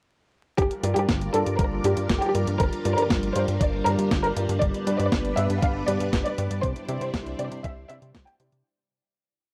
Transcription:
0.58 G1 G3 D4 F4 G4 A#4 D5, kick, closed hi-hat
0.71 closed hi-hat
0.83 G2 F4 G4 A#4 D5, closed hi-hat
0.96 G2 G4, closed hi-hat
1.09 G1, kick, snare, closed hi-hat
1.21 closed hi-hat
1.34 G2 F4 G4 A4 A#4 D5, closed hi-hat
1.46 G2, closed hi-hat
1.59 G1 A#4, kick, closed hi-hat
1.84 G2 F4 G4 A#4 D5, closed hi-hat
1.97 G2, closed hi-hat
2.09 G1, kick, snare, closed hi-hat
2.22 G4, closed hi-hat
2.35 G2 F4 G4 A#4 D5, closed hi-hat
2.47 G2, closed hi-hat
2.60 G1 A#4, kick, closed hi-hat
2.73 closed hi-hat
2.85 G2 F4 G4 A#4 D5, closed hi-hat
2.97 G2 A#4, closed hi-hat
3.10 G1, kick, snare, closed hi-hat
3.23 closed hi-hat
3.35 G2 F4 G4 A#4 C5 D5, closed hi-hat
3.48 G2, closed hi-hat
3.60 G1 D5, kick, closed hi-hat
3.86 G2 F4 G4 A#4 D5, closed hi-hat
3.99 G2, closed hi-hat
4.11 G1, kick, snare, closed hi-hat
4.24 A#4, closed hi-hat
4.36 G2 F4 G4 A#4 D5, closed hi-hat
4.49 G2, closed hi-hat
4.62 G1 B3 B4 D5, kick, closed hi-hat
4.74 closed hi-hat
4.87 G2 D4 G4 B4 D5, closed hi-hat
4.99 G2 D5, closed hi-hat
5.12 G1, kick, snare, closed hi-hat
5.25 closed hi-hat
5.37 G2 D4 G4 B4 D5 E5, closed hi-hat
5.50 G2, closed hi-hat
5.62 G1 F5, kick, closed hi-hat
5.87 G2 D4 G4 B4 D5, closed hi-hat
6.00 G2, closed hi-hat
6.13 G1, kick, snare, closed hi-hat
6.26 D5, closed hi-hat
6.38 G2 D4 G4 B4 D5, closed hi-hat
6.51 G2, closed hi-hat
6.63 C2 G3 D4 E4 C5, kick, closed hi-hat
6.76 closed hi-hat
6.88 C3 E4 G4 C5 D5, closed hi-hat
7.01 C3 C5, closed hi-hat
7.14 C2, kick, snare, closed hi-hat
7.26 closed hi-hat
7.39 C3 E4 G4 C5 D5, closed hi-hat
7.51 C3, closed hi-hat
7.64 C2 E5, kick, closed hi-hat
7.89 C3 E4 G4 C5 D5 E5, closed hi-hat
8.02 C3, closed hi-hat
8.15 C2, kick, snare, closed hi-hat
8.27 G5, closed hi-hat
8.40 C3 E4 G4 C5 D5, closed hi-hat
8.52 C3, closed hi-hat

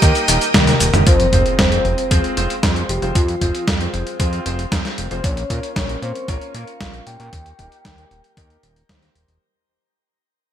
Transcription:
Already playing: G4 A#4 D#5 G5 D#6
0.02 D#2 A#3 D#4 G4 A#4, kick, closed hi-hat, cabasa
0.15 closed hi-hat, cabasa
0.28 D#1 A#3 D#4 G4 A#4, closed hi-hat, cabasa
0.41 closed hi-hat, cabasa
0.54 D#2 A#3 D#4 G4 A#4, kick, snare, closed hi-hat, high tom, cabasa
0.67 snare, closed hi-hat, high tom, cabasa
0.80 D#1, closed hi-hat, cabasa
0.94 D#1 A#3 D#4 G4 A#4, closed hi-hat, mid tom, cabasa
1.07 F2 C5, kick, closed hi-hat, impact
1.20 closed hi-hat
1.33 F1 C4 F4 G#4 C5, kick, closed hi-hat
1.46 closed hi-hat
1.59 F2 C5, kick, snare, closed hi-hat
1.72 C4 F4 G#4 C5, closed hi-hat
1.85 F1, closed hi-hat
1.98 closed hi-hat
2.11 F2 C4 F4 G#4 C5, kick, closed hi-hat
2.24 closed hi-hat
2.37 F1 C4 F4 G#4 C5, closed hi-hat
2.50 closed hi-hat
2.63 F2 C4 F4 G#4 C5, kick, snare, closed hi-hat
2.76 closed hi-hat
2.89 F1 G4, closed hi-hat
3.02 F1 C4 F4 G#4 C5, closed hi-hat
3.15 F2 F4, kick, closed hi-hat
3.28 closed hi-hat
3.41 F1 C4 F4 G#4 C5, kick, closed hi-hat
3.55 closed hi-hat
3.68 F2, kick, snare, closed hi-hat
3.81 C4 F4 G#4 C5, closed hi-hat
3.94 F1, closed hi-hat
4.07 closed hi-hat
4.20 F2 C4 F4 G#4 C5, kick, closed hi-hat
4.33 closed hi-hat
4.46 F1 C4 F4 G#4 C5, closed hi-hat
4.59 closed hi-hat
4.72 F2 C4 F4 G#4 C5, kick, snare, closed hi-hat
4.85 snare, closed hi-hat
4.98 F1, closed hi-hat
5.11 F1 C4 F4 G#4 C5, closed hi-hat
5.24 A#1 C#5, kick, closed hi-hat
5.37 closed hi-hat
5.50 A#2 A#3 C#4 F4 A#4, kick, closed hi-hat
5.63 closed hi-hat
5.76 A#1 C#5, kick, snare, closed hi-hat
5.89 A#3 C#4 F4 A#4, closed hi-hat
6.02 A#2 C5, closed hi-hat
6.15 closed hi-hat
6.28 A#1 A#3 C#4 F4 A#4 C#5, kick, closed hi-hat
6.42 closed hi-hat
6.54 A#2 A#3 C#4 F4 A#4 F5, closed hi-hat
6.68 closed hi-hat
6.81 A#1 A#3 C#4 F4 A#4, kick, snare, closed hi-hat
6.94 closed hi-hat
7.07 A#2 G5, closed hi-hat
7.20 A#2 A#3 C#4 F4 A#4, closed hi-hat
7.33 D#2, kick, closed hi-hat
7.46 closed hi-hat
7.59 D#1 A#3 D#4 G4 A#4, kick, closed hi-hat
7.72 closed hi-hat
7.85 D#2, kick, snare, closed hi-hat
7.98 A#3 D#4 G4 A#4, closed hi-hat
8.11 D#1, closed hi-hat
8.24 closed hi-hat
8.37 D#2 A#3 D#4 G4 A#4, kick, closed hi-hat
8.50 closed hi-hat
8.63 D#1, closed hi-hat
8.76 closed hi-hat
8.89 D#2 A#3 D#4 G4 C5, kick, snare, closed hi-hat
9.02 snare, closed hi-hat
9.15 D#1, closed hi-hat
9.28 D#1, closed hi-hat

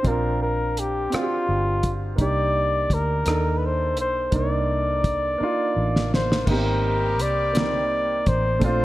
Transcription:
Already playing: C4 D4 F4 G4
0.03 A#1 C4 D4 F4, kick, closed hi-hat
0.08 A#4
0.43 A#4
0.77 G4, closed hi-hat
1.10 C4 D4 F4, muted fingered electric bass stroke, closed hi-hat
1.14 F4 F#4, cross-stick
1.21 G4
1.49 G1
1.83 kick, closed hi-hat
2.16 C2 A#3 D4 D#4, kick, closed hi-hat
2.21 G4 D5
2.90 D2 A#4, kick, closed hi-hat
3.25 D#2 A#3 D4 D#4, cross-stick, closed hi-hat
3.30 A4
3.58 B4
3.66 C5
3.97 B1 C5, closed hi-hat
4.31 C2 A#3 D4 D#4, kick, closed hi-hat
4.36 A#4 D5
5.04 kick, closed hi-hat
5.38 A#3 D4 D#4, muted fingered electric bass stroke
5.43 F4
5.76 A1
5.96 snare
6.14 C5, snare
6.32 snare
6.46 G#1 G3 A#3 B3 C4 D#4 G4, kick, crash
6.50 C4 G4 A#4
7.19 C2 D5, closed hi-hat
7.53 A#3 C4 D#4, closed hi-hat
7.57 A#4, snare
8.26 A1 C5, kick, closed hi-hat
8.59 A#1 A3 C4 D4 F4 A4, kick, closed hi-hat
8.64 F4 C5

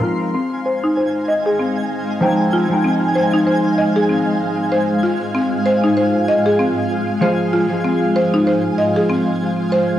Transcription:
Already playing: F3 G#3 C4 D#4 A#4
0.03 G#3 D#4 F4 C5 F5 G#5
0.35 C4
0.66 C5
0.84 D#4
0.97 C5
1.28 D#5
1.46 G#4
1.59 C4
2.21 F3 G#3 C4 D#4 C5 G5
2.53 F4
2.69 F3 G#3 D#4
2.73 G5
2.84 C4
3.15 C5
3.33 D#4
3.47 C5
3.78 D#5
3.96 G#4
4.09 C4
4.72 C5
5.03 F4
5.35 C4
5.66 C5
5.84 D#4
5.97 C5
6.28 D#5
6.46 G#4
6.59 C4
7.21 F3 G#3 F4 G#4 C5
7.53 F4 C5
7.69 F3 G#3 F4 G#4
7.84 C4
8.16 C5
8.34 D#4
8.47 C5
8.78 D#5
8.96 G#4
9.10 C4
9.72 C5

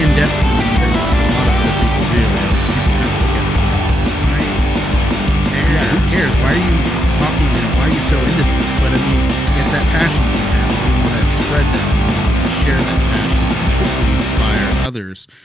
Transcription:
Already playing: D4 D5
0.06 G1 G2 D3 G3, kick, ride
0.24 G1 G2 D3 G3, snare
0.40 G1 G2 D3 G3 A4 A5, kick, ride
0.59 G1 G2 D3 G3 G4 G5, snare
0.76 E2 G2 D3 G3 F#4 F#5, kick, ride
0.94 G1 G2 D3 G3 E4 E5, snare
1.11 G1 G2 D3 G3 D4 D5, kick, ride
1.29 G1 G2 D3 G3, snare
1.46 G2 D3 G3 G4 G5, kick, ride
1.64 G1 G2 D3 G3, snare
1.82 G1 G2 D3 G3, kick, snare
2.00 E1 G2 D3 G3, snare
2.17 G1 G2 D3 G3, kick, snare
2.34 E2 G2 D3 G3, snare
2.51 G1 G2 D3 G3, kick, crash
2.69 G1 G2 D3 G3, snare
2.85 G1 G2 D3 G3, kick, ride
3.04 G1 G2 D3 G3, snare
3.21 G1 G2 D3 G3, kick, snare
3.38 G1 G2 D3 G3
3.55 G1 G2 D3 G3, kick, mid tom
3.72 G1 G2 D3 G3, floor tom
3.88 G1 G2 D3 G3, kick, open hi-hat
4.06 G1, snare
4.23 G1 G2 D3 G3, kick, open hi-hat
4.40 G1 G2 D3 G3, snare
4.57 G1 G2 D3 G3, kick, open hi-hat
4.75 G1, snare
4.92 G1 G2 D3 G3, kick, open hi-hat
5.11 G1 G2 D3 G3, snare
5.27 G1 G2 D3 G3, kick, open hi-hat
5.46 G1, snare
5.63 G1 G2 D3 G3, kick, open hi-hat
5.82 G1 G2 D3 G3, snare
5.98 G1 G2 D3 G3, kick, open hi-hat
6.16 G1, snare
6.33 G1 G2 D3 G3, kick, open hi-hat
6.51 G1 G2 D3 G3, snare
6.68 A1 F2 C3 F3, kick, open hi-hat
6.85 A1, snare
7.03 A1 F2 C3 F3, kick, open hi-hat
7.20 A1 F2 C3 F3, snare
7.38 A1 F2 C3 F3, kick, open hi-hat
7.55 A1, snare
7.73 A1 F2 C3 F3, kick, open hi-hat
7.91 A1 F2 C3 F3, snare
8.08 C2 C3 G3 C4, kick, open hi-hat
8.27 C2, snare
8.42 C2 C3 G3 C4, kick, open hi-hat
8.60 C2 C3 G3 C4, snare
8.78 C2 C3 G3 C4, kick, open hi-hat
8.95 C2, snare
9.12 C2 C3 G3 C4, kick, open hi-hat
9.30 C2 C3 G3 C4, snare
9.47 G1 G2 D3 G3, kick, crash
9.66 G1, snare
9.81 G1 G2 D3 G3, kick, open hi-hat
10.00 G1 G2 D3 G3, snare
10.17 G1 G2 D3 G3, kick, open hi-hat
10.34 G1, snare
10.51 G1 G2 D3 G3, kick, open hi-hat
10.70 G1 G2 D3 G3, snare
10.87 G1 G2 D3 G3, kick, open hi-hat
11.05 G1, snare
11.22 G1 G2 D3 G3, kick, open hi-hat
11.40 G1 G2 D3 G3, snare
11.57 G1 G2 D3 G3, kick, open hi-hat
11.74 G1, snare
11.91 G1 G2 D3 G3, kick, open hi-hat
12.09 G1 G2 D3 G3, snare
12.26 A1 F2 C3 F3, kick, open hi-hat
12.44 A1, snare
12.60 A1 F2 C3 F3, kick, open hi-hat
12.79 A1 F2 C3 F3, snare
12.96 A1 F2 C3 F3, kick, open hi-hat
13.15 A1, snare
13.32 A1 F2 C3 F3, kick, open hi-hat
13.50 A1 F2 C3 F3, snare
13.67 C2 C3 G3 C4, kick, open hi-hat
13.85 C2, snare
14.02 C2 C3 G3 C4, kick, open hi-hat
14.20 C2 C3 G3 C4, snare
14.37 C2 C3 G3 C4, kick, snare
14.55 C2, snare
14.71 C2 C3 G3 C4, kick, snare

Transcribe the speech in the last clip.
in depth in them than than a lot of other people do. And people kind of look at us like why uh, Who cares yeah, who cares? cares why are you talking you know why are you so into this but i mean it's that passion that we have and we want to spread that and we want to share that passion and hopefully inspire others